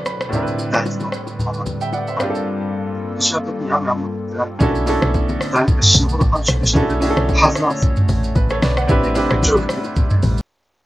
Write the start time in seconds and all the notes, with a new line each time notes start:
Already playing: B2 D3 F#3 C#4 D4 E4 G4 A4 B4 C#5 D5
0.06 B5, cross-stick, shaker
0.20 cross-stick, shaker
0.29 A2 G3 C4, low conga, shaker
0.33 D4 E4 A#4
0.42 B4
0.47 shaker
0.59 high bongo, shaker
0.73 cross-stick, low bongo, shaker
0.86 high bongo, shaker
1.00 low bongo, shaker
1.12 cross-stick, shaker
1.27 high bongo, shaker
1.39 low conga, shaker
1.54 shaker
1.66 low bongo, low conga, shaker
1.81 E5 G5, shaker
1.93 D5 F#5, high bongo, shaker
2.07 C5 E5, shaker
2.16 G2 A#3 C4 F4 A4, cross-stick, shaker
2.21 D4 F4 G4
2.30 A4
2.35 shaker
4.59 B1 D3 A3 B3 C#4 D4 E4 F#4 A4, kick, low conga, shaker
4.75 shaker
4.86 C#4 D4 E4 F#4 A4, open hi-hat, high bongo, shaker
5.02 B1, cross-stick, low bongo, shaker
5.14 kick, high bongo, shaker
5.29 low bongo, shaker
5.40 cross-stick, open hi-hat, low bongo, shaker
5.55 high bongo, shaker
5.68 kick, low conga, shaker
5.82 mid tom, shaker
5.94 B1, open hi-hat, low bongo, low conga, shaker
6.09 shaker
6.21 A1, kick, high bongo, shaker
6.36 shaker
6.48 B1, cross-stick, open hi-hat, shaker
6.63 A1, shaker
6.73 B1 C#4 D4 E4 F#4 A4 C#5, kick, low conga, shaker
6.90 shaker
7.00 C#4 D4 E4 F#4 G#4, open hi-hat, high bongo, shaker
7.10 A4
7.16 B1, cross-stick, low bongo, shaker
7.29 kick, high bongo, shaker
7.43 low bongo, shaker
7.55 cross-stick, open hi-hat, low bongo, shaker
7.70 high bongo, shaker
7.82 kick, low conga, shaker
7.96 mid tom, shaker
8.09 A1, open hi-hat, low bongo, low conga, shaker
8.24 shaker
8.35 A1 B4, kick, high bongo, shaker
8.50 A4 C#5, cross-stick, shaker
8.62 B1 B4 D5, cross-stick, snare, open hi-hat, shaker
8.77 D5 F#5, cross-stick, shaker
8.87 A1 C3 G3 C4 D4 E4 G4 B4, kick, low conga, shaker
9.04 shaker
9.14 C4 D4 E4 G4 B4, open hi-hat, high bongo, shaker
9.30 A1, cross-stick, low bongo, shaker
9.43 kick, high bongo, shaker
9.57 low bongo, shaker
9.69 cross-stick, open hi-hat, low bongo, shaker
9.84 high bongo, shaker
9.96 kick, low conga, shaker
10.10 mid tom, shaker
10.23 A1, open hi-hat, low bongo, low conga, shaker
10.38 shaker